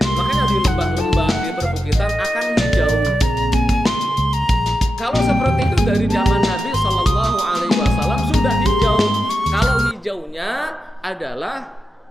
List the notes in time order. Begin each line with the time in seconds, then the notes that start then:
Already playing: G3
0.00 C2 G#3 C4 G4 A#4 C6, snare
0.17 closed hi-hat
0.33 C2, closed hi-hat
0.48 closed hi-hat
0.64 F1 F#3 D#4 F4 A4 F#5, kick, closed hi-hat
0.81 closed hi-hat
0.96 F#3 D#4 F4 A4 A5, closed hi-hat
1.13 F#1, kick, closed hi-hat
1.29 F#5, snare
1.44 closed hi-hat
1.60 F1, closed hi-hat
1.64 F5
1.76 closed hi-hat
1.92 A1 D#5, kick, closed hi-hat
2.09 closed hi-hat
2.25 closed hi-hat
2.41 closed hi-hat
2.57 B1 C#3 B3 A4 D5, snare
2.63 D3
2.73 A1, kick, closed hi-hat
2.89 A1, closed hi-hat
3.05 B1, closed hi-hat
3.21 A#1 C#3 A#3 C4 G#4 A#5, kick, closed hi-hat
3.37 closed hi-hat
3.52 C#3 A#3 C4 G#4 G#5, kick, closed hi-hat
3.69 G#1, kick, closed hi-hat
3.85 C6, snare
4.01 closed hi-hat
4.17 C#2, closed hi-hat
4.33 A#5, closed hi-hat
4.49 A#1, kick, closed hi-hat
4.66 snare, closed hi-hat
4.81 kick, closed hi-hat
4.98 closed hi-hat
5.13 A#1 C#3 A#3 C4 F#4 G5, snare
5.20 G4
5.29 high tom
5.46 D#2, mid tom
5.62 floor tom
5.77 G#1 G3 A#3 C4 G#4 G#5, kick, closed hi-hat
5.95 closed hi-hat
6.09 A#3 C4 G4 G#4 A#5, closed hi-hat
6.26 A#1, kick, closed hi-hat
6.43 snare
6.59 closed hi-hat
6.73 G#1 C6, closed hi-hat
6.90 closed hi-hat
7.06 C2 D#6, kick, closed hi-hat
7.24 snare, closed hi-hat
7.39 closed hi-hat
7.55 snare, closed hi-hat
7.69 G#3 A#3 C4 G#4 G#5, snare
7.86 A#1, kick, closed hi-hat
8.02 C#2, closed hi-hat
8.18 D#2, closed hi-hat
8.33 G#1 G3 A#3 C4 G#4 A#5, kick, closed hi-hat
8.51 closed hi-hat
8.65 A#3 C4 G4 G#4 C6, kick, closed hi-hat
8.82 C2, kick, closed hi-hat
8.97 G#2, snare
9.14 closed hi-hat
9.29 C#6, closed hi-hat
9.46 D#2, closed hi-hat
9.61 C2 F6, kick, closed hi-hat
9.79 closed hi-hat